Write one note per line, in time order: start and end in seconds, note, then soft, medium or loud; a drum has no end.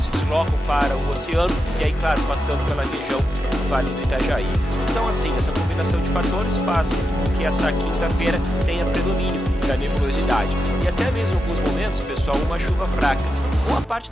0.00 0.12 F#1 loud
0.00 13.84 F#4 medium
0.00 13.84 B4 medium
0.00 13.84 E5 medium
0.00 0.95 A5 medium
0.05 snare soft
0.14 0.46 F#2 loud
0.14 snare loud
0.14 closed hi-hat medium
0.22 kick medium
0.31 closed hi-hat medium
0.31 shaker medium
0.39 closed hi-hat soft
0.48 0.63 F#1 loud
0.48 kick loud
0.48 closed hi-hat medium
0.65 1.14 F#1 loud
0.65 closed hi-hat medium
0.65 closed hi-hat loud
0.65 shaker medium
0.73 cross-stick medium
0.73 shaker soft
0.82 snare loud
0.82 closed hi-hat medium
0.90 3.66 G#5 medium
0.90 cross-stick soft
0.99 closed hi-hat medium
0.99 shaker medium
1.07 closed hi-hat soft
1.16 cross-stick medium
1.16 closed hi-hat medium
1.24 snare medium
1.24 shaker soft
1.32 1.82 E1 loud
1.32 kick loud
1.32 closed hi-hat medium
1.32 closed hi-hat loud
1.32 shaker medium
1.49 snare loud
1.49 closed hi-hat medium
1.57 kick medium
1.57 cross-stick medium
1.57 closed hi-hat soft
1.65 snare medium
1.65 closed hi-hat medium
1.65 closed hi-hat loud
1.65 shaker medium
1.70 snare medium
1.70 closed hi-hat medium
1.75 snare medium
1.75 closed hi-hat medium
1.78 snare medium
1.78 closed hi-hat medium
1.83 2.33 F#1 medium
1.83 kick loud
1.83 closed hi-hat medium
2.00 closed hi-hat loud
2.00 closed hi-hat medium
2.00 shaker medium
2.09 cross-stick medium
2.09 shaker soft
2.17 snare loud
2.17 closed hi-hat medium
2.26 cross-stick soft
2.34 2.50 C#2 loud
2.34 closed hi-hat loud
2.34 open hi-hat medium
2.34 shaker medium
2.43 shaker soft
2.51 2.84 C#2 loud
2.51 closed hi-hat loud
2.51 closed hi-hat medium
2.59 cross-stick soft
2.59 snare soft
2.59 shaker soft
2.68 kick loud
2.68 snare loud
2.68 snare soft
2.68 closed hi-hat loud
2.68 closed hi-hat medium
2.68 shaker medium
2.84 snare medium
2.84 closed hi-hat medium
2.84 open hi-hat medium
2.93 snare loud
2.93 snare medium
2.93 closed hi-hat medium
3.02 snare loud
3.02 closed hi-hat medium
3.02 closed hi-hat loud
3.02 shaker medium
3.10 snare medium
3.10 open hi-hat medium
3.19 3.34 F#1 loud
3.19 13.84 F#3 medium
3.19 13.84 C#4 medium
3.19 13.84 G#4 medium
3.19 8.59 A4 medium
3.19 kick loud
3.19 closed hi-hat medium
3.36 3.85 F#1 loud
3.36 closed hi-hat loud
3.36 closed hi-hat medium
3.36 shaker medium
3.44 cross-stick medium
3.44 shaker soft
3.53 snare loud
3.53 closed hi-hat medium
3.61 cross-stick soft
3.70 closed hi-hat medium
3.70 closed hi-hat loud
3.70 shaker medium
3.78 closed hi-hat soft
3.87 cross-stick medium
3.87 closed hi-hat medium
3.95 snare medium
3.95 shaker soft
4.04 4.53 E1 loud
4.04 kick loud
4.04 closed hi-hat medium
4.04 closed hi-hat loud
4.04 shaker medium
4.20 snare loud
4.20 closed hi-hat medium
4.29 kick medium
4.29 cross-stick medium
4.29 closed hi-hat soft
4.38 closed hi-hat medium
4.38 shaker medium
4.46 snare medium
4.55 5.04 F#1 loud
4.55 kick loud
4.55 closed hi-hat medium
4.71 snare loud
4.71 closed hi-hat medium
4.71 shaker medium
4.79 snare loud
4.79 closed hi-hat medium
4.79 shaker soft
4.88 snare loud
4.88 closed hi-hat medium
4.97 cross-stick soft
5.05 5.55 F#1 medium
5.05 closed hi-hat loud
5.05 open hi-hat medium
5.05 shaker medium
5.22 snare loud
5.22 closed hi-hat medium
5.31 cross-stick medium
5.31 shaker soft
5.39 kick loud
5.39 snare soft
5.39 closed hi-hat medium
5.39 closed hi-hat loud
5.39 shaker medium
5.47 snare soft
5.56 5.89 F#2 loud
5.56 snare loud
5.56 closed hi-hat medium
5.65 kick medium
5.73 closed hi-hat loud
5.73 closed hi-hat medium
5.73 shaker medium
5.82 closed hi-hat soft
5.90 6.06 F#1 loud
5.90 kick loud
5.90 closed hi-hat medium
6.06 6.57 F#1 loud
6.06 closed hi-hat medium
6.06 shaker medium
6.16 cross-stick medium
6.16 shaker soft
6.24 snare loud
6.24 closed hi-hat medium
6.32 9.09 B5 medium
6.32 cross-stick soft
6.41 closed hi-hat medium
6.41 shaker medium
6.49 closed hi-hat soft
6.58 cross-stick medium
6.58 closed hi-hat medium
6.66 snare medium
6.66 shaker soft
6.74 7.24 E1 medium
6.74 kick loud
6.74 closed hi-hat medium
6.74 shaker medium
6.92 snare loud
6.92 closed hi-hat medium
6.92 closed hi-hat loud
7.00 kick medium
7.00 cross-stick medium
7.00 closed hi-hat soft
7.09 closed hi-hat medium
7.09 shaker medium
7.17 snare soft
7.25 7.75 F#1 loud
7.25 kick loud
7.25 closed hi-hat medium
7.43 closed hi-hat medium
7.43 shaker medium
7.51 shaker soft
7.60 snare loud
7.60 closed hi-hat medium
7.68 cross-stick soft
7.77 7.92 F#1 medium
7.77 closed hi-hat medium
7.77 open hi-hat medium
7.77 shaker medium
7.93 8.43 E1 loud
7.93 snare loud
7.93 closed hi-hat medium
8.02 cross-stick soft
8.02 snare soft
8.02 shaker soft
8.10 kick loud
8.10 snare soft
8.10 closed hi-hat medium
8.10 shaker medium
8.19 snare loud
8.19 closed hi-hat medium
8.27 snare loud
8.27 closed hi-hat medium
8.36 kick medium
8.36 closed hi-hat medium
8.44 8.60 F#1 loud
8.44 closed hi-hat medium
8.44 shaker medium
8.53 snare soft
8.61 8.77 F#1 loud
8.61 13.84 C#5 loud
8.61 kick loud
8.61 closed hi-hat medium
8.78 9.28 F#1 medium
8.78 closed hi-hat medium
8.78 shaker medium
8.87 cross-stick medium
8.87 shaker soft
8.95 snare loud
8.95 closed hi-hat medium
9.04 cross-stick soft
9.12 closed hi-hat medium
9.12 shaker medium
9.21 closed hi-hat soft
9.29 cross-stick medium
9.29 closed hi-hat medium
9.29 closed hi-hat loud
9.37 snare medium
9.37 shaker soft
9.46 9.96 E1 loud
9.46 kick loud
9.46 closed hi-hat medium
9.46 shaker medium
9.63 snare loud
9.63 closed hi-hat medium
9.71 kick medium
9.71 cross-stick medium
9.80 closed hi-hat medium
9.80 shaker medium
9.89 snare medium
9.97 10.46 F#1 loud
9.97 kick loud
9.97 closed hi-hat medium
10.14 snare medium
10.14 closed hi-hat medium
10.14 shaker medium
10.22 snare loud
10.22 closed hi-hat medium
10.22 shaker soft
10.30 snare loud
10.30 closed hi-hat medium
10.39 cross-stick soft
10.48 10.97 F#1 medium
10.48 closed hi-hat medium
10.48 open hi-hat medium
10.48 shaker medium
10.65 snare loud
10.65 closed hi-hat medium
10.73 cross-stick soft
10.73 shaker soft
10.81 kick loud
10.81 snare soft
10.81 closed hi-hat medium
10.81 shaker medium
10.90 snare soft
10.97 11.31 F#2 loud
10.97 snare loud
10.97 closed hi-hat medium
11.07 kick medium
11.15 closed hi-hat medium
11.15 shaker medium
11.24 closed hi-hat soft
11.32 11.48 F#1 loud
11.32 kick loud
11.32 closed hi-hat medium
11.49 11.99 F#1 medium
11.49 closed hi-hat medium
11.49 closed hi-hat loud
11.49 shaker medium
11.58 cross-stick medium
11.58 shaker soft
11.66 snare loud
11.66 closed hi-hat medium
11.75 13.84 C#6 medium
11.75 cross-stick soft
11.83 closed hi-hat loud
11.83 closed hi-hat medium
11.83 shaker medium
11.91 closed hi-hat soft
12.00 cross-stick medium
12.00 closed hi-hat medium
12.09 snare soft
12.09 shaker soft
12.17 12.67 E1 medium
12.17 kick loud
12.17 closed hi-hat medium
12.17 closed hi-hat loud
12.17 shaker medium
12.34 snare loud
12.34 closed hi-hat medium
12.43 kick medium
12.43 cross-stick medium
12.43 closed hi-hat soft
12.51 closed hi-hat medium
12.51 shaker medium
12.59 snare soft
12.68 13.18 F#1 loud
12.68 kick loud
12.68 closed hi-hat medium
12.85 closed hi-hat medium
12.85 closed hi-hat loud
12.85 shaker medium
12.94 cross-stick medium
12.94 shaker soft
13.01 snare loud
13.01 closed hi-hat medium
13.10 cross-stick soft
13.19 13.34 C#2 loud
13.19 closed hi-hat loud
13.19 open hi-hat medium
13.19 shaker medium
13.27 shaker soft
13.36 13.68 C#2 loud
13.36 closed hi-hat medium
13.44 cross-stick soft
13.44 snare soft
13.44 shaker soft
13.53 kick loud
13.53 snare soft
13.53 snare medium
13.53 closed hi-hat medium
13.53 shaker medium
13.56 snare medium
13.56 closed hi-hat medium
13.61 snare medium
13.61 closed hi-hat medium
13.65 snare medium
13.65 closed hi-hat medium
13.69 13.84 C#2 loud
13.69 snare loud
13.69 closed hi-hat medium
13.78 kick medium
13.78 snare medium